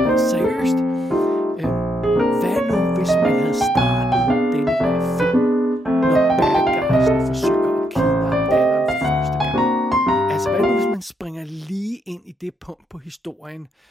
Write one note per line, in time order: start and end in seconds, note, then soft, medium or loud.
0.05 0.43 A#3 medium
0.05 0.43 C4 soft
0.05 0.44 D#4 medium
0.09 0.43 C5 medium
0.40 0.42 G#4 medium
0.44 1.08 A4 medium
0.58 1.04 F2 medium
1.10 1.49 G3 medium
1.10 1.49 A3 soft
1.10 1.49 D#4 medium
1.10 1.49 F4 medium
1.63 2.10 A#1 medium
2.03 2.18 G#4 medium
2.16 2.54 G#3 medium
2.16 2.54 A#3 soft
2.16 2.54 C4 soft
2.16 2.55 D4 medium
2.16 2.53 A#4 medium
2.56 2.70 C#5 medium
2.70 3.15 F1 medium
2.70 3.07 D5 medium
3.09 3.23 D#5 medium
3.21 3.60 G#3 medium
3.21 3.60 A#3 medium
3.21 3.60 C4 medium
3.21 3.60 D4 medium
3.21 3.59 F5 medium
3.61 3.76 G5 loud
3.75 4.21 B1 medium
3.75 4.11 G#5 loud
4.12 4.28 G5 loud
4.27 4.65 G#3 medium
4.27 4.65 B3 medium
4.27 4.66 D4 medium
4.27 4.64 F5 medium
4.67 4.81 E5 medium
4.80 5.26 F1 medium
4.80 5.17 D5 medium
5.20 5.29 B4 medium
5.33 5.71 G#3 medium
5.33 5.71 B3 medium
5.33 5.71 D4 medium
5.85 6.31 F2 medium
5.85 6.31 A3 medium
6.02 6.21 C5 medium
6.15 6.26 D#5 loud
6.30 6.38 G5 medium
6.37 6.75 G3 soft
6.37 6.76 A3 soft
6.37 6.76 D#4 soft
6.37 6.76 F4 medium
6.42 6.58 A5 loud
6.54 6.73 G5 medium
6.67 6.78 F5 medium
6.82 6.90 D5 medium
6.89 7.36 C2 medium
6.89 7.09 D#5 medium
7.07 7.18 A4 medium
7.42 7.81 G3 medium
7.42 7.81 A3 medium
7.42 7.81 D#4 medium
7.42 7.81 F4 medium
7.95 8.41 A1 medium
7.95 8.32 C5 medium
8.32 8.48 D5 medium
8.48 8.86 A3 soft
8.48 8.86 C4 medium
8.48 8.86 G4 medium
8.48 8.85 D#5 medium
8.88 9.02 F5 loud
9.01 9.47 D2 medium
9.01 9.38 F#5 medium
9.40 9.55 G#5 medium
9.53 9.91 A#3 medium
9.53 9.91 C4 medium
9.53 9.91 D4 medium
9.53 9.92 F#4 medium
9.58 9.91 A#5 medium
9.92 10.07 C6 loud
10.06 10.52 G2 medium
10.06 10.42 A#5 medium
10.46 10.60 D5 medium
10.58 10.94 G3 medium
10.58 10.94 A#3 soft
10.58 10.94 F4 medium
10.63 10.94 F5 medium